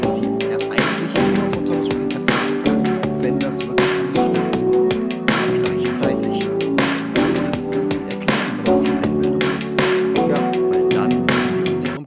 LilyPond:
<<
  \new Staff \with { instrumentName = "FM electric piano" } { \time 4/4 \key e \dorian \tempo 4 = 80 <e g a cis' g'>4. <e g b d' g'>2 <d fis a cis' fis'>8~ | <d fis a cis' fis'>4. <e fis a b fis'>2~ <e fis a b fis'>8 | <e g a cis' g'>4. <e g b d' g'>2 <d fis a cis' fis'>8~ | <d fis a cis' fis'>4. <e fis a b fis'>2~ <e fis a b fis'>8 | }
  \new Staff \with { instrumentName = "Fingered electric bass" } { \clef bass \time 4/4 \key e \dorian a,,4. e,,4.~ e,,16 r16 d,16 r16 | d,4. r8 b,,16 r4 b,,16 fis,,16 r16 | a,,4. e,,4.~ e,,16 r16 d,16 r16 | d,4. r4 b,,16 fis,,8. fis,,16 r16 | }
  \new DrumStaff \with { instrumentName = "Drums" } \drummode { \time 4/4 <hh bd>16 hh16 hh16 hh16 <hh sn>16 hh16 <hh sn>16 hh16 <hh bd>16 hh16 <hh bd>16 hh16 <hh sn>16 hh16 hh16 hh16 | <hh bd>16 hh16 hh16 hh16 <hh sn>16 hh16 <hh bd>16 hh16 <hh bd>16 hh16 <hh bd>16 hh16 <hh sn>16 hh16 <hh bd>16 hh16 | <hh bd>16 hh16 hh16 hh16 <hh sn>16 hh16 <hh sn>16 hh16 <hh bd>16 hh16 <hh bd>16 hh16 <hh sn>16 hh16 hh16 hh16 | <hh bd>16 hh16 <hh sn>16 hh16 <hh sn>16 hh16 <hh bd>16 hh16 hh16 hh16 hh16 hh16 <hh sn>16 hh16 hh16 hh16 | }
>>